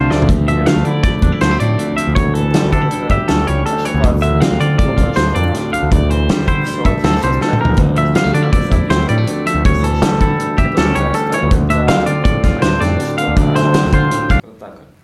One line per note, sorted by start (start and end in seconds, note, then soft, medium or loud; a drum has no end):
0.00 0.28 D2 medium
0.00 0.28 D3 medium
0.00 0.30 D3 medium
0.00 0.29 F3 medium
0.00 0.30 A3 loud
0.00 0.27 D4 medium
0.00 0.30 D4 loud
0.00 0.28 F4 medium
0.00 0.10 C5 medium
0.10 0.28 D2 medium
0.10 0.27 C4 medium
0.10 0.29 D5 medium
0.10 snare medium
0.22 floor tom medium
0.29 1.04 D2 medium
0.29 0.67 D2 medium
0.29 kick loud
0.29 closed hi-hat medium
0.48 1.97 F3 medium
0.48 0.66 E5 medium
0.48 closed hi-hat medium
0.66 0.74 D3 medium
0.66 1.43 A3 medium
0.66 0.85 F5 medium
0.66 snare loud
0.66 closed hi-hat medium
0.76 0.84 D2 medium
0.85 1.00 D3 medium
0.85 1.22 E4 medium
0.85 1.02 D5 medium
0.85 closed hi-hat soft
1.03 1.78 D2 medium
1.03 1.41 D5 medium
1.03 kick loud
1.03 snare soft
1.03 closed hi-hat medium
1.22 1.30 E2 medium
1.22 1.32 D4 medium
1.22 kick medium
1.22 closed hi-hat medium
1.32 2.17 E4 soft
1.41 1.57 D2 medium
1.41 1.51 A3 medium
1.41 1.59 C5 medium
1.41 snare loud
1.41 closed hi-hat medium
1.51 2.17 C4 soft
1.60 1.75 A2 medium
1.60 2.54 A3 medium
1.60 1.96 D5 medium
1.60 closed hi-hat medium
1.79 2.15 D2 medium
1.79 closed hi-hat medium
1.97 2.15 F3 medium
1.97 2.15 E5 medium
1.97 closed hi-hat medium
2.07 2.15 D2 medium
2.15 2.89 D2 medium
2.15 2.55 D2 medium
2.15 2.34 C#5 medium
2.15 kick loud
2.15 closed hi-hat medium
2.34 3.83 E3 medium
2.34 2.71 A4 medium
2.34 closed hi-hat medium
2.54 2.62 D3 medium
2.54 3.47 G3 medium
2.54 snare loud
2.54 closed hi-hat medium
2.64 2.71 D2 loud
2.72 2.88 D3 medium
2.72 2.82 D4 medium
2.72 3.10 A4 medium
2.72 kick medium
2.72 closed hi-hat medium
2.82 3.09 E4 soft
2.90 3.65 D2 medium
2.90 closed hi-hat medium
3.10 3.18 G1 medium
3.10 4.01 G4 medium
3.10 3.29 E5 medium
3.10 kick medium
3.10 closed hi-hat medium
3.28 3.44 D2 medium
3.28 4.02 C#4 medium
3.28 3.47 A4 medium
3.28 snare medium
3.28 closed hi-hat medium
3.47 3.63 C#2 medium
3.47 4.04 G3 medium
3.47 3.65 C#5 medium
3.47 closed hi-hat medium
3.66 4.01 D2 medium
3.66 3.85 A4 medium
3.66 closed hi-hat medium
3.84 4.01 E3 medium
3.84 4.04 C#5 medium
3.84 closed hi-hat medium
3.94 4.02 D2 medium
4.02 5.52 D2 medium
4.02 4.42 D2 medium
4.02 kick medium
4.02 closed hi-hat medium
4.22 5.71 D3 medium
4.22 4.40 E5 medium
4.22 closed hi-hat medium
4.40 4.49 D3 medium
4.40 5.34 C4 medium
4.40 4.60 F5 medium
4.40 snare loud
4.40 closed hi-hat medium
4.51 4.58 D2 medium
4.60 4.75 D3 medium
4.60 4.95 F4 medium
4.60 4.77 D5 medium
4.60 closed hi-hat medium
4.78 5.73 A2 medium
4.78 5.16 D5 medium
4.78 kick loud
4.78 closed hi-hat medium
4.97 5.05 C2 medium
4.97 5.89 F4 medium
4.97 kick medium
4.97 closed hi-hat medium
5.16 5.31 D2 medium
5.16 5.89 D4 medium
5.16 5.35 C5 medium
5.16 snare medium
5.16 closed hi-hat medium
5.35 5.50 F2 medium
5.35 5.93 C4 medium
5.35 5.73 D5 medium
5.35 closed hi-hat medium
5.53 5.89 D2 medium
5.53 snare soft
5.53 closed hi-hat medium
5.72 5.91 D3 medium
5.72 5.91 F5 medium
5.72 closed hi-hat medium
5.83 5.90 D2 medium
5.91 6.65 D2 medium
5.91 6.30 D2 medium
5.91 6.10 D5 medium
5.91 kick loud
5.91 closed hi-hat medium
6.09 7.59 E3 medium
6.09 6.47 C5 medium
6.09 closed hi-hat medium
6.29 6.37 D3 medium
6.29 7.20 G3 medium
6.29 snare loud
6.29 closed hi-hat medium
6.39 6.46 D2 medium
6.47 6.63 D3 medium
6.47 6.84 E4 medium
6.47 6.85 C5 medium
6.47 kick medium
6.47 closed hi-hat medium
6.66 7.40 D2 medium
6.66 closed hi-hat medium
6.84 6.92 G1 medium
6.84 8.18 A4 medium
6.84 7.04 E5 medium
6.84 kick medium
6.84 closed hi-hat medium
7.04 7.18 D2 medium
7.04 7.76 C4 medium
7.04 7.23 A4 medium
7.04 snare loud
7.04 closed hi-hat medium
7.21 7.38 C2 medium
7.21 7.78 G3 medium
7.21 7.42 C5 medium
7.21 closed hi-hat medium
7.41 7.76 D2 medium
7.41 7.60 A4 medium
7.41 snare soft
7.53 mid tom medium
7.60 7.80 E3 medium
7.60 7.79 A#4 medium
7.65 floor tom medium
7.70 7.77 D2 medium
7.77 8.52 D2 medium
7.77 8.17 D2 loud
7.77 kick loud
7.77 closed hi-hat medium
7.96 9.44 F3 medium
7.96 8.16 E5 medium
7.96 closed hi-hat medium
8.15 8.23 D3 medium
8.15 8.24 G3 medium
8.15 8.34 F5 medium
8.15 snare loud
8.15 closed hi-hat medium
8.24 8.33 D2 medium
8.24 9.08 A3 soft
8.33 8.49 D3 medium
8.33 8.43 D4 medium
8.33 8.51 D5 medium
8.33 closed hi-hat medium
8.43 8.70 E4 soft
8.53 9.25 D2 medium
8.53 8.90 D5 medium
8.53 kick medium
8.53 closed hi-hat medium
8.71 8.79 E2 medium
8.71 9.63 E4 medium
8.71 kick medium
8.71 closed hi-hat medium
8.90 9.05 D2 medium
8.90 9.63 C4 medium
8.90 9.08 C5 medium
8.90 snare loud
8.90 closed hi-hat medium
9.09 9.24 A2 medium
9.09 9.18 G3 medium
9.09 9.46 D5 medium
9.09 closed hi-hat medium
9.18 9.65 A3 soft
9.26 9.63 D2 medium
9.26 closed hi-hat medium
9.46 9.62 F3 medium
9.46 9.65 E5 medium
9.46 closed hi-hat medium
9.54 9.62 D2 medium
9.64 10.36 D2 medium
9.64 10.02 D2 medium
9.64 9.84 C#5 medium
9.64 kick loud
9.64 closed hi-hat medium
9.81 11.32 E3 medium
9.81 10.20 A4 medium
9.81 closed hi-hat medium
10.02 10.09 D3 medium
10.02 10.94 G3 medium
10.02 snare loud
10.02 closed hi-hat medium
10.12 10.19 D2 loud
10.21 10.36 D3 medium
10.21 10.57 E4 medium
10.21 10.58 A4 medium
10.21 kick medium
10.21 closed hi-hat medium
10.37 11.12 D2 medium
10.37 closed hi-hat medium
10.57 10.66 G1 medium
10.57 11.49 G4 medium
10.57 10.77 E5 medium
10.57 kick medium
10.57 closed hi-hat medium
10.77 10.92 D2 medium
10.77 11.49 C#4 medium
10.77 10.96 A4 medium
10.77 snare loud
10.77 closed hi-hat medium
10.95 11.10 C#2 medium
10.95 11.51 G3 medium
10.95 11.14 C#5 medium
10.95 closed hi-hat medium
11.13 11.50 D2 medium
11.13 11.33 A4 medium
11.13 closed hi-hat medium
11.32 11.49 E3 medium
11.32 11.52 C#5 medium
11.32 closed hi-hat medium
11.43 11.50 D2 medium
11.51 12.99 D2 medium
11.51 11.89 D2 medium
11.51 kick loud
11.51 closed hi-hat medium
11.70 13.18 D3 medium
11.70 11.88 E5 medium
11.70 closed hi-hat medium
11.88 11.96 D3 medium
11.88 12.81 C4 medium
11.88 12.06 F5 medium
11.88 snare loud
11.88 closed hi-hat loud
11.99 12.06 D2 medium
12.06 12.22 D3 medium
12.06 12.44 F4 medium
12.06 12.23 D5 medium
12.06 closed hi-hat medium
12.24 13.19 A2 medium
12.24 12.62 D5 medium
12.24 kick loud
12.24 closed hi-hat medium
12.44 12.52 C2 medium
12.44 13.95 F4 medium
12.44 kick medium
12.44 snare soft
12.44 closed hi-hat medium
12.62 12.77 D2 medium
12.62 13.78 D4 medium
12.62 12.81 C5 medium
12.62 snare loud
12.62 closed hi-hat medium
12.81 12.96 F2 medium
12.81 13.40 C4 medium
12.81 13.17 D5 medium
12.81 snare soft
12.81 closed hi-hat medium
13.00 13.36 D2 medium
13.00 closed hi-hat medium
13.18 13.54 D3 medium
13.18 13.37 F5 medium
13.18 closed hi-hat medium
13.28 13.35 D2 medium
13.36 13.76 D2 loud
13.36 14.40 D2 medium
13.36 13.56 D5 medium
13.36 kick loud
13.36 closed hi-hat medium
13.55 14.40 D3 medium
13.55 13.92 C5 medium
13.55 snare soft
13.55 closed hi-hat medium
13.74 13.83 D3 medium
13.74 14.40 C4 medium
13.74 snare loud
13.74 closed hi-hat medium
13.86 13.92 D2 loud
13.92 14.08 D3 medium
13.92 14.30 F4 medium
13.92 14.31 C5 medium
13.92 kick medium
13.92 closed hi-hat medium
14.11 14.40 A2 medium
14.11 closed hi-hat medium
14.30 14.38 C2 medium
14.30 14.39 D4 medium
14.30 14.40 F5 medium
14.30 kick medium
14.30 closed hi-hat medium